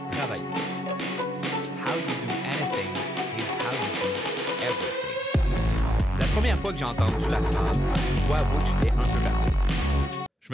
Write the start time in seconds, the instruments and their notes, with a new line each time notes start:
Already playing: string section C#3 F#3 F#4, violin section A4, riser
0.13 snare, closed hi-hat
0.24 violin section G#4
0.34 closed hi-hat
0.56 violin section A4, snare, closed hi-hat
0.78 closed hi-hat
0.89 violin section C#5
1.00 snare, closed hi-hat
1.21 violin section B4, closed hi-hat
1.43 snare, closed hi-hat
1.54 violin section A4
1.65 open hi-hat
1.87 string section E4, violin section B4, snare, closed hi-hat
2.08 violin section G#4, snare, closed hi-hat
2.30 violin section F#4, snare, closed hi-hat
2.52 snare, closed hi-hat
2.63 violin section F#4
2.74 violin section B4, snare, closed hi-hat
2.95 violin section G#4, snare, closed hi-hat
3.17 violin section F#4, snare, closed hi-hat
3.39 snare, open hi-hat
3.50 violin section F#4
3.60 violin section B4, snare, closed hi-hat
3.72 snare
3.82 violin section G#4, snare, closed hi-hat
3.94 snare
4.04 violin section B4, snare, closed hi-hat
4.15 snare
4.26 violin section G#4, snare, closed hi-hat
4.37 snare
4.47 violin section B4, snare, closed hi-hat
4.59 snare
4.69 violin section B4, snare, closed hi-hat
4.80 snare
5.34 wobble bass F#1, string section C#3 F#3 F#4, kick, closed hi-hat, crash, impact
5.56 detuned saw bass A1, closed hi-hat
5.78 closed hi-hat
6.00 detuned saw bass F#1, kick, closed hi-hat
6.21 snare, closed hi-hat
6.33 detuned saw bass C#2
6.43 closed hi-hat
6.65 closed hi-hat
6.87 open hi-hat
6.98 detuned saw bass F#2
7.08 wobble bass A1, closed hi-hat
7.30 closed hi-hat
7.52 closed hi-hat
7.74 wobble bass F#1, closed hi-hat
7.95 snare, closed hi-hat
8.17 detuned saw bass F#1, closed hi-hat
8.39 closed hi-hat
8.50 detuned saw bass F#1
8.60 open hi-hat
8.82 wobble bass F#1, kick, closed hi-hat
9.04 detuned saw bass A1, closed hi-hat
9.26 closed hi-hat
9.47 detuned saw bass F#1, kick, closed hi-hat
9.69 snare, closed hi-hat
9.81 detuned saw bass C#2
9.91 closed hi-hat
10.13 closed hi-hat